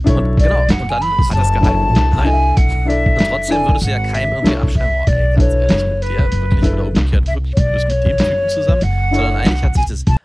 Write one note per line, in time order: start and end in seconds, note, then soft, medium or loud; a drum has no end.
0.04 0.66 B1 loud
0.04 0.52 D4 medium
0.04 0.52 E4 medium
0.04 0.53 A4 medium
0.04 kick loud
0.04 closed hi-hat medium
0.08 0.54 C#5 medium
0.37 0.72 D5 medium
0.37 kick loud
0.37 closed hi-hat medium
0.69 1.28 F#1 medium
0.69 0.91 F#5 medium
0.69 snare loud
0.69 closed hi-hat loud
0.89 1.02 G#5 medium
1.01 1.31 B5 loud
1.01 closed hi-hat medium
1.19 kick loud
1.31 1.94 F#1 loud
1.31 2.27 A5 loud
1.31 closed hi-hat medium
1.61 2.22 D4 medium
1.61 2.23 E4 medium
1.61 2.24 A4 medium
1.61 2.52 C#5 medium
1.61 kick medium
1.61 closed hi-hat medium
1.94 2.54 C2 medium
1.94 snare medium
1.94 closed hi-hat medium
2.13 kick medium
2.23 2.84 D4 medium
2.23 2.85 E4 medium
2.23 2.87 A4 medium
2.23 2.34 D#5 medium
2.23 2.58 G#5 loud
2.23 open hi-hat soft
2.34 3.18 E5 medium
2.56 3.19 B1 medium
2.56 2.89 F#5 medium
2.56 kick loud
2.56 closed hi-hat medium
2.85 3.47 D4 medium
2.85 3.48 E4 medium
2.85 3.49 A4 medium
2.85 3.50 D5 medium
2.85 3.52 E5 loud
2.90 closed hi-hat medium
3.06 kick medium
3.19 3.79 F#1 medium
3.19 snare loud
3.19 closed hi-hat loud
3.48 3.73 D4 medium
3.48 3.74 E4 medium
3.48 3.74 A4 medium
3.48 3.75 D5 medium
3.48 3.81 G#5 medium
3.48 closed hi-hat medium
3.69 kick loud
3.82 4.29 G#1 medium
3.82 4.15 F#5 loud
3.82 closed hi-hat medium
4.13 4.49 E5 medium
4.13 closed hi-hat medium
4.31 muted upright bass stroke soft
4.42 5.04 C2 medium
4.42 4.67 D4 medium
4.42 4.67 E4 medium
4.42 4.68 A4 medium
4.42 4.69 C#5 medium
4.42 closed hi-hat medium
4.47 snare loud
4.63 kick medium
4.75 5.09 E5 medium
4.75 kick medium
4.75 open hi-hat soft
5.07 5.66 B1 medium
5.07 5.38 D5 medium
5.07 kick loud
5.07 closed hi-hat medium
5.36 6.26 D4 medium
5.36 6.26 E4 soft
5.36 6.27 A4 medium
5.36 6.28 B4 medium
5.36 6.03 C#5 medium
5.36 kick loud
5.36 closed hi-hat medium
5.69 6.29 F#1 medium
5.69 snare loud
5.69 closed hi-hat loud
6.02 6.95 B4 medium
6.02 closed hi-hat medium
6.19 kick loud
6.32 6.91 F#1 medium
6.32 closed hi-hat medium
6.52 kick medium
6.61 6.86 D4 medium
6.61 6.86 E4 medium
6.61 6.87 A4 medium
6.61 6.88 B4 medium
6.61 kick medium
6.61 closed hi-hat medium
6.95 7.54 C2 medium
6.95 snare medium
6.95 closed hi-hat medium
7.13 kick medium
7.26 7.33 E5 medium
7.26 closed hi-hat medium
7.53 7.60 C#5 medium
7.57 8.16 B1 medium
7.57 7.91 D5 medium
7.57 kick loud
7.57 closed hi-hat loud
7.89 8.84 C#5 medium
7.89 closed hi-hat medium
8.06 kick medium
8.18 8.79 F#1 medium
8.18 snare loud
8.18 closed hi-hat medium
8.52 closed hi-hat medium
8.69 kick loud
8.81 9.41 F#1 medium
8.81 9.76 F#5 loud
8.81 closed hi-hat medium
9.11 9.36 D4 medium
9.11 9.36 E4 medium
9.11 9.37 A4 medium
9.11 9.38 C#5 medium
9.11 closed hi-hat medium
9.44 10.04 C2 medium
9.44 snare loud
9.44 closed hi-hat medium
9.63 kick medium
9.75 9.83 G#5 medium
9.75 kick medium
9.75 open hi-hat soft
10.07 10.17 B1 medium
10.07 10.17 A5 loud
10.07 kick loud
10.07 closed hi-hat medium